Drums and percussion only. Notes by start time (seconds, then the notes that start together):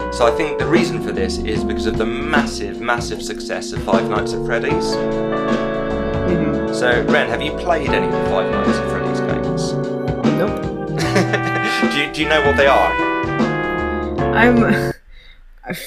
0.21 closed hi-hat
0.36 closed hi-hat
0.59 kick, snare, closed hi-hat
0.75 snare, closed hi-hat
1.00 closed hi-hat
1.15 closed hi-hat
1.39 closed hi-hat
1.55 kick, closed hi-hat
1.80 closed hi-hat
1.94 kick, closed hi-hat
2.21 closed hi-hat
2.33 snare, closed hi-hat
2.58 closed hi-hat
2.74 closed hi-hat
2.98 kick, closed hi-hat
3.12 closed hi-hat
3.38 closed hi-hat
3.53 closed hi-hat
3.76 kick, snare, closed hi-hat
3.92 snare, closed hi-hat
4.16 kick, closed hi-hat
4.31 closed hi-hat
4.55 closed hi-hat
4.71 kick, closed hi-hat
4.95 snare, closed hi-hat
5.11 closed hi-hat
5.36 closed hi-hat
5.48 snare, closed hi-hat
5.74 closed hi-hat
5.90 closed hi-hat
6.14 kick, closed hi-hat
6.28 closed hi-hat
6.53 closed hi-hat
6.68 closed hi-hat
6.92 kick, snare, closed hi-hat
7.08 snare, closed hi-hat
7.32 closed hi-hat
7.47 closed hi-hat
7.71 closed hi-hat
7.87 kick, closed hi-hat
8.11 snare, closed hi-hat
8.26 kick, closed hi-hat
8.53 closed hi-hat
8.64 snare, closed hi-hat
8.90 closed hi-hat
9.06 closed hi-hat
9.29 kick, closed hi-hat
9.43 closed hi-hat
9.69 closed hi-hat
9.84 closed hi-hat
10.08 kick, closed hi-hat
10.24 snare, closed hi-hat
10.48 kick, closed hi-hat
10.62 kick, closed hi-hat
10.87 closed hi-hat
11.02 kick, closed hi-hat
11.26 snare, closed hi-hat
11.43 closed hi-hat
11.68 closed hi-hat
11.80 snare, closed hi-hat
12.05 closed hi-hat
12.21 closed hi-hat
12.44 kick, closed hi-hat
12.59 closed hi-hat
12.84 closed hi-hat
12.99 closed hi-hat
13.23 kick, snare, closed hi-hat
13.39 snare, closed hi-hat
13.63 closed hi-hat
13.78 closed hi-hat
14.02 closed hi-hat
14.18 kick, closed hi-hat
14.42 snare, closed hi-hat
14.57 kick, closed hi-hat
14.84 closed hi-hat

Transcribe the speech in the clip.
So I think the reason for this is because of the massive, massive success of Five Nights at Freddy's. hmm So, Ren, have you played any of the Five Nights at Freddy's games? Nope. do you do you know what they are? I'm